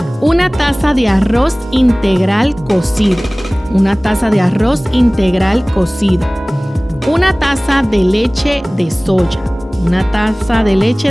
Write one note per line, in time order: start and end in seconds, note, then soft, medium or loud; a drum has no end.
0.00 0.39 A#2 loud
0.00 0.53 G#3 medium
0.00 0.54 C4 medium
0.00 0.54 C#4 medium
0.00 0.55 F4 medium
0.00 0.55 A#4 loud
0.00 1.37 C5 medium
0.00 0.42 C#5 loud
0.00 cross-stick loud
0.00 mid tom medium
0.14 shaker medium
0.26 kick loud
0.26 shaker medium
0.41 mid tom medium
0.41 shaker soft
0.53 1.06 A#1 loud
0.53 1.19 G#3 medium
0.53 1.19 C4 medium
0.53 1.19 C#4 medium
0.53 1.20 F4 medium
0.53 1.20 A#4 medium
0.53 cross-stick loud
0.53 open hi-hat medium
0.53 shaker loud
0.67 kick loud
0.67 shaker medium
0.81 kick medium
0.81 shaker medium
0.95 shaker medium
1.08 1.34 A#1 loud
1.08 open hi-hat medium
1.08 shaker medium
1.22 cross-stick medium
1.22 shaker medium
1.34 1.74 G#1 loud
1.34 1.78 G#3 medium
1.34 1.42 A#3 medium
1.34 1.79 D#4 medium
1.34 1.79 F#4 medium
1.34 1.79 A#4 loud
1.34 kick loud
1.34 shaker medium
1.41 1.82 B3 medium
1.49 shaker medium
1.62 open hi-hat medium
1.62 shaker medium
1.76 2.14 G#1 loud
1.76 cross-stick medium
1.76 shaker medium
1.88 2.54 G#3 medium
1.88 2.54 B3 medium
1.88 2.54 D#4 medium
1.88 2.55 F#4 medium
1.88 2.55 A#4 loud
1.88 kick loud
1.88 shaker medium
2.03 shaker medium
2.16 2.44 G#2 loud
2.16 cross-stick loud
2.16 open hi-hat medium
2.16 shaker medium
2.30 shaker medium
2.43 2.82 G#1 loud
2.43 kick loud
2.43 shaker medium
2.57 mid tom medium
2.57 shaker medium
2.69 3.35 G#3 medium
2.69 3.35 B3 medium
2.69 3.35 D#4 medium
2.69 3.36 F#4 medium
2.69 3.36 B4 medium
2.69 snare medium
2.69 open hi-hat medium
2.69 shaker loud
2.84 3.22 G#1 medium
2.84 kick loud
2.84 shaker medium
2.97 kick medium
2.97 snare medium
2.97 shaker medium
3.04 snare medium
3.11 snare medium
3.11 shaker medium
3.18 snare medium
3.24 3.50 F#1 medium
3.24 snare medium
3.24 open hi-hat medium
3.24 shaker loud
3.31 snare medium
3.38 snare loud
3.45 snare loud
3.51 3.90 C2 loud
3.51 3.95 G3 medium
3.51 3.95 C4 medium
3.51 3.95 D4 medium
3.51 3.95 D#4 medium
3.51 3.95 A#4 medium
3.51 kick loud
3.51 shaker medium
3.65 shaker medium
3.78 open hi-hat medium
3.78 shaker medium
3.92 4.31 C2 loud
3.92 cross-stick medium
3.92 shaker medium
4.04 4.70 G3 medium
4.04 4.70 C4 medium
4.04 4.71 D4 medium
4.04 4.71 D#4 medium
4.04 4.71 A#4 loud
4.04 kick loud
4.04 shaker medium
4.19 shaker medium
4.32 4.72 C3 loud
4.32 cross-stick loud
4.32 mid tom medium
4.32 open hi-hat medium
4.32 shaker medium
4.46 shaker medium
4.59 kick loud
4.59 shaker medium
4.73 mid tom medium
4.73 shaker soft
4.86 5.38 C2 loud
4.86 5.51 G3 medium
4.86 5.51 C4 medium
4.86 5.52 D4 medium
4.86 5.52 D#4 medium
4.86 4.94 A4 medium
4.86 cross-stick loud
4.86 open hi-hat medium
4.86 shaker loud
4.94 5.55 A#4 medium
5.00 kick loud
5.00 shaker medium
5.13 5.39 D#5 medium
5.13 5.39 G5 medium
5.13 kick medium
5.13 shaker medium
5.27 shaker medium
5.40 5.66 C2 loud
5.40 5.54 D5 medium
5.40 5.54 F5 medium
5.40 open hi-hat medium
5.40 shaker loud
5.54 5.81 C5 medium
5.54 5.80 D#5 medium
5.54 cross-stick medium
5.54 shaker medium
5.67 6.07 C#2 loud
5.67 6.11 G#3 medium
5.67 6.11 C#4 medium
5.67 6.11 D#4 medium
5.67 6.12 E4 medium
5.67 6.12 B4 loud
5.67 kick loud
5.67 shaker medium
5.81 shaker medium
5.94 open hi-hat medium
5.94 shaker medium
6.08 6.47 C#2 loud
6.08 cross-stick medium
6.08 shaker medium
6.21 6.86 G#3 medium
6.21 6.87 C#4 medium
6.21 6.87 D#4 medium
6.21 6.87 E4 medium
6.21 6.87 B4 loud
6.21 kick loud
6.21 shaker medium
6.35 shaker medium
6.48 6.77 C#3 loud
6.48 cross-stick loud
6.48 mid tom medium
6.48 open hi-hat medium
6.48 shaker medium
6.63 shaker medium
6.75 7.15 C#2 loud
6.75 kick loud
6.75 shaker medium
6.90 mid tom medium
6.90 shaker medium
7.02 7.55 G#3 medium
7.02 7.56 C#4 medium
7.02 7.57 D#4 medium
7.02 7.57 E4 medium
7.02 7.57 A#4 medium
7.02 snare medium
7.02 open hi-hat medium
7.02 shaker loud
7.16 7.55 C#2 medium
7.16 kick loud
7.16 shaker medium
7.30 kick medium
7.30 shaker medium
7.43 cross-stick loud
7.43 snare medium
7.43 shaker medium
7.56 7.82 A#1 loud
7.56 8.22 G#3 loud
7.56 8.22 C4 medium
7.56 8.22 C#4 medium
7.56 8.22 F4 medium
7.56 8.22 A#4 loud
7.56 open hi-hat medium
7.56 shaker loud
7.70 snare medium
7.70 shaker medium
7.83 8.23 A#1 loud
7.83 kick loud
7.83 shaker medium
7.98 shaker medium
8.10 open hi-hat medium
8.10 shaker medium
8.25 8.66 A#1 loud
8.25 cross-stick medium
8.25 shaker medium
8.37 9.03 G#3 medium
8.37 9.03 C4 medium
8.37 9.03 C#4 medium
8.37 9.03 F4 medium
8.37 9.04 G#4 loud
8.37 kick loud
8.37 shaker medium
8.52 shaker medium
8.64 9.04 A#2 loud
8.64 cross-stick loud
8.64 mid tom medium
8.64 open hi-hat medium
8.64 shaker medium
8.79 shaker medium
8.91 kick loud
8.91 shaker medium
9.06 mid tom medium
9.06 shaker soft
9.18 9.71 A#1 medium
9.18 9.84 G#3 medium
9.18 9.84 C4 medium
9.18 9.84 C#4 medium
9.18 9.84 F4 medium
9.18 9.26 A4 medium
9.18 cross-stick medium
9.18 open hi-hat medium
9.18 shaker loud
9.26 9.88 A#4 medium
9.32 kick loud
9.32 shaker medium
9.46 kick loud
9.46 shaker medium
9.60 shaker medium
9.73 9.99 A#1 loud
9.73 open hi-hat medium
9.73 shaker loud
9.87 cross-stick medium
9.87 shaker medium
9.99 10.39 G#1 loud
9.99 10.43 G#3 medium
9.99 10.43 B3 medium
9.99 10.44 D#4 medium
9.99 10.44 F#4 medium
9.99 10.44 A#4 loud
9.99 kick loud
9.99 shaker medium
10.14 shaker medium
10.27 open hi-hat medium
10.27 shaker medium
10.41 10.79 G#1 loud
10.41 cross-stick medium
10.41 shaker medium
10.54 11.10 G#3 medium
10.54 11.10 B3 medium
10.54 11.10 D#4 medium
10.54 11.10 F#4 medium
10.54 11.10 G#4 loud
10.54 kick loud
10.54 shaker medium
10.68 shaker medium
10.81 11.09 G#2 loud
10.81 cross-stick loud
10.81 open hi-hat medium
10.81 shaker medium
10.95 shaker medium